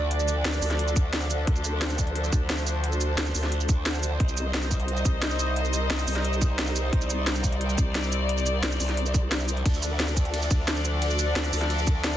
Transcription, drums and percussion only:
0.11 closed hi-hat
0.20 shaker
0.28 closed hi-hat, shaker
0.45 snare, closed hi-hat
0.54 closed hi-hat, shaker
0.62 open hi-hat, shaker
0.71 snare, closed hi-hat
0.79 closed hi-hat
0.88 shaker
0.96 kick, closed hi-hat, shaker
1.13 snare, closed hi-hat
1.22 shaker
1.30 closed hi-hat, shaker
1.47 kick, closed hi-hat
1.56 shaker
1.64 closed hi-hat, shaker
1.81 snare, closed hi-hat
1.90 closed hi-hat, shaker
1.98 kick, closed hi-hat, shaker
2.07 closed hi-hat
2.16 closed hi-hat
2.24 shaker
2.33 kick, closed hi-hat, shaker
2.50 snare, closed hi-hat
2.58 shaker
2.67 closed hi-hat, shaker
2.84 closed hi-hat
2.92 shaker
3.01 closed hi-hat, shaker
3.18 snare, closed hi-hat
3.26 closed hi-hat, shaker
3.35 open hi-hat, shaker
3.43 snare, closed hi-hat
3.52 closed hi-hat
3.60 shaker
3.69 kick, closed hi-hat, shaker
3.86 snare, closed hi-hat
3.94 shaker
4.03 closed hi-hat, shaker
4.20 kick, closed hi-hat
4.29 shaker
4.37 closed hi-hat, shaker
4.54 snare, closed hi-hat
4.63 closed hi-hat, shaker
4.71 kick, closed hi-hat, shaker
4.80 closed hi-hat
4.88 closed hi-hat
4.97 shaker
5.05 kick, closed hi-hat, shaker
5.22 snare, closed hi-hat
5.31 shaker
5.39 closed hi-hat, shaker
5.56 closed hi-hat
5.65 shaker
5.73 closed hi-hat, shaker
5.90 snare, closed hi-hat
5.99 closed hi-hat, shaker
6.08 open hi-hat, shaker
6.16 snare, closed hi-hat
6.25 closed hi-hat
6.33 shaker
6.42 kick, closed hi-hat, shaker
6.59 snare, closed hi-hat
6.67 shaker
6.76 closed hi-hat, shaker
6.93 kick, closed hi-hat
7.01 shaker
7.10 closed hi-hat, shaker
7.27 snare, closed hi-hat
7.35 closed hi-hat, shaker
7.44 kick, closed hi-hat, shaker
7.52 closed hi-hat
7.61 closed hi-hat
7.69 shaker
7.78 kick, closed hi-hat, shaker
7.95 snare, closed hi-hat
8.04 shaker
8.12 closed hi-hat, shaker
8.29 closed hi-hat
8.38 shaker
8.46 closed hi-hat, shaker
8.63 snare, closed hi-hat
8.72 closed hi-hat, shaker
8.80 open hi-hat, shaker
8.89 snare, closed hi-hat
8.97 closed hi-hat
9.06 shaker
9.14 kick, closed hi-hat, shaker
9.32 snare, closed hi-hat
9.40 shaker
9.49 closed hi-hat, shaker
9.57 closed hi-hat
9.66 kick, closed hi-hat, ride
9.74 shaker
9.83 closed hi-hat, shaker
10.00 snare, closed hi-hat, ride
10.08 closed hi-hat, shaker
10.17 kick, closed hi-hat, shaker
10.25 closed hi-hat
10.34 closed hi-hat, ride
10.42 shaker
10.51 kick, closed hi-hat, shaker
10.68 snare, closed hi-hat, ride
10.76 shaker
10.85 closed hi-hat, shaker
11.02 closed hi-hat, ride
11.10 shaker
11.19 closed hi-hat, shaker
11.36 snare, closed hi-hat, ride
11.44 closed hi-hat, shaker
11.53 open hi-hat, shaker
11.62 snare, closed hi-hat
11.70 closed hi-hat, ride
11.79 shaker
11.87 kick, closed hi-hat, shaker
12.04 snare, closed hi-hat, ride
12.13 shaker

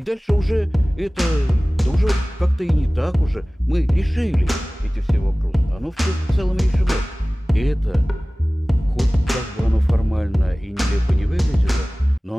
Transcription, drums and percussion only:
0.29 kick
0.74 kick
1.18 snare, clap
1.49 kick
1.79 kick, snare
1.94 kick
2.09 cross-stick, snare, clap
2.69 kick
3.14 kick
3.89 kick
4.34 kick
4.49 cross-stick, snare, clap
5.09 kick
5.54 kick
5.98 snare, clap
6.29 kick
6.59 kick, snare
6.74 kick
6.89 cross-stick, snare, clap
7.49 kick
7.94 kick
8.10 cross-stick
8.69 kick
8.99 kick, snare
9.14 kick
9.29 cross-stick, snare, clap
9.59 kick
9.89 kick
10.34 kick
10.79 snare, clap
11.09 kick
11.39 kick, snare
11.54 kick
11.69 cross-stick, snare, clap

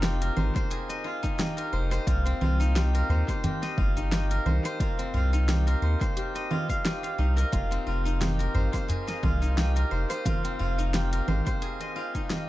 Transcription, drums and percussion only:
0.03 snare, closed hi-hat, cabasa
0.22 closed hi-hat, cabasa
0.37 low conga
0.56 kick, closed hi-hat, cabasa
0.71 closed hi-hat, cabasa
0.90 closed hi-hat, cabasa
1.24 kick, closed hi-hat, cabasa
1.39 snare, closed hi-hat, low conga, cabasa
1.58 closed hi-hat, cabasa
1.92 closed hi-hat, cabasa
2.07 kick, closed hi-hat, cabasa
2.27 closed hi-hat, cabasa
2.42 low conga
2.61 closed hi-hat, cabasa
2.76 snare, closed hi-hat, cabasa
2.95 closed hi-hat, cabasa
3.09 udu
3.28 kick, closed hi-hat, cabasa
3.44 closed hi-hat, low conga, udu, cabasa
3.63 snare, closed hi-hat, cabasa
3.78 kick
3.97 closed hi-hat, cabasa
4.12 snare, closed hi-hat, cabasa
4.31 closed hi-hat, cabasa
4.46 low conga
4.65 closed hi-hat, cabasa
4.80 kick, closed hi-hat, cabasa
4.99 closed hi-hat, cabasa
5.14 udu
5.33 closed hi-hat, cabasa
5.49 snare, closed hi-hat, low conga, cabasa
5.68 closed hi-hat, cabasa
6.01 kick, closed hi-hat, cabasa
6.17 closed hi-hat, cabasa
6.36 closed hi-hat, cabasa
6.51 low conga
6.69 kick, closed hi-hat, cabasa
6.85 snare, closed hi-hat, cabasa
7.04 closed hi-hat, cabasa
7.38 closed hi-hat, cabasa
7.53 kick, closed hi-hat, cabasa
7.72 closed hi-hat, cabasa
8.06 closed hi-hat, cabasa
8.21 snare, closed hi-hat, low conga, cabasa
8.40 closed hi-hat, cabasa
8.54 udu
8.74 kick, closed hi-hat, cabasa
8.89 closed hi-hat, udu, cabasa
9.08 snare, closed hi-hat, cabasa
9.23 kick, low conga
9.43 closed hi-hat, cabasa
9.58 snare, closed hi-hat, cabasa
9.77 closed hi-hat, cabasa
10.11 closed hi-hat, cabasa
10.26 kick, closed hi-hat, low conga, cabasa
10.45 closed hi-hat, cabasa
10.59 udu
10.79 closed hi-hat, cabasa
10.94 snare, closed hi-hat, cabasa
11.13 closed hi-hat, cabasa
11.28 low conga
11.47 kick, closed hi-hat, cabasa
11.62 closed hi-hat, cabasa
11.81 closed hi-hat, cabasa
12.15 kick, closed hi-hat, cabasa
12.30 snare, closed hi-hat, low conga, cabasa

